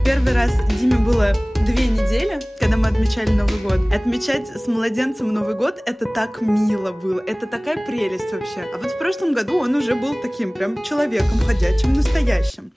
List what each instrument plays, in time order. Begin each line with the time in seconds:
Already playing: nylon-string guitar B4
0.05 808-style bass B1, finger snap, snare, closed hi-hat
0.27 808-style bass G#1, nylon-string guitar F#4, kick, snare, closed hi-hat
0.48 808-style bass G#1, nylon-string guitar G#4, kick, closed hi-hat
0.59 cross-stick
0.70 nylon-string guitar F#4, finger snap, snare, open hi-hat
0.91 808-style bass G#1, nylon-string guitar G#4, kick, closed hi-hat
1.13 808-style bass G#1, nylon-string guitar B4, kick, closed hi-hat
1.34 nylon-string guitar A4, closed hi-hat
1.55 808-style bass F#1, nylon-string guitar G#4, kick, closed hi-hat
1.66 closed hi-hat
1.77 nylon-string guitar B4, finger snap, snare, closed hi-hat
1.98 nylon-string guitar C#5
2.20 closed hi-hat
2.41 closed hi-hat
2.62 808-style bass G#1, nylon-string guitar B4, kick, closed hi-hat
2.84 808-style bass B1, kick, closed hi-hat
2.95 nylon-string guitar A4
3.05 nylon-string guitar G#4, closed hi-hat
3.27 808-style bass G#1, nylon-string guitar B4, kick, closed hi-hat
3.48 finger snap, snare, closed hi-hat
3.69 808-style bass G#1, nylon-string guitar F#4, kick, closed hi-hat
3.91 nylon-string guitar G#4
4.12 nylon-string guitar F#4
4.34 nylon-string guitar G#4
4.55 nylon-string guitar B4
4.77 nylon-string guitar A4
4.98 nylon-string guitar G#4
5.20 nylon-string guitar B4
5.41 nylon-string guitar C#5
6.05 nylon-string guitar B4
6.38 nylon-string guitar A4
6.48 nylon-string guitar G#4
6.70 nylon-string guitar B4
7.12 nylon-string guitar F#4
7.34 nylon-string guitar G#4
7.55 nylon-string guitar F#4
7.77 nylon-string guitar G#4
7.98 nylon-string guitar B4
8.20 nylon-string guitar A4
8.41 nylon-string guitar G#4
8.62 nylon-string guitar B4
8.84 nylon-string guitar C#5
9.48 nylon-string guitar B4
9.80 nylon-string guitar A4
9.91 nylon-string guitar G#4
10.12 nylon-string guitar B4
10.55 nylon-string guitar F#4
10.77 nylon-string guitar G#4
10.98 nylon-string guitar F#4
11.20 808-style bass G#1, nylon-string guitar G#4, kick, closed hi-hat, crash
11.41 808-style bass G#1, nylon-string guitar B4, kick, closed hi-hat
11.62 nylon-string guitar A4, closed hi-hat
11.84 808-style bass G#1, nylon-string guitar G#4, kick, closed hi-hat
11.95 closed hi-hat
12.05 nylon-string guitar B4, finger snap, snare, closed hi-hat
12.27 nylon-string guitar C#5